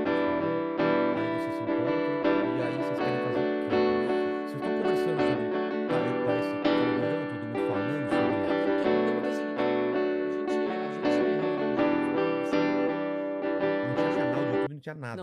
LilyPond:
\new Staff \with { instrumentName = "Steel-string acoustic guitar" } { \time 4/4 \key b \minor \tempo 4 = 82 <e, b, e g d' e'>8 <e g d' e'>8 <e, b, e g d' e'>8 <e g d' e'>8. <e g d' e'>16 <e g d' e'>8 <e, b, e g d' e'>16 <e g d' e'>16 <e g d' e'>16 <e g d' e'>16 | <b, fis a d' fis'>8 <fis a d' fis'>8 <b, fis a d' fis'>8 <fis a d' fis'>8. <a d' fis'>16 <fis a d' fis'>8 <b, fis a d' fis'>16 <a fis'>16 <fis a d' fis'>16 <a d' fis'>16 | <e, b, e g d' g'>8 <e g d' g'>8 <e, b, e g d' g'>8 <e g d' g'>8. <e g d' g'>16 <e g d' g'>8 <e, b, e g d' g'>16 <e g d' g'>16 <e g d' g'>16 <e g d' g'>16 | <b, fis a d' fis'>8 <fis a d' fis'>8 <b, fis a d' fis'>8 <fis a d' fis'>8. <a d' fis'>16 <fis a d' fis'>8 <b, fis a d' fis'>16 <a d' fis'>16 <fis a d' fis'>16 <a d' fis'>16 |
<e, b, e g d' g'>8 <e g d' g'>8 <e, b, e g d' g'>8 <e g d' g'>8. <e g d' g'>16 <e g d' g'>8 <e, b, e g d' g'>16 <e g d' g'>16 <e g d' g'>16 <e g d' g'>16 | }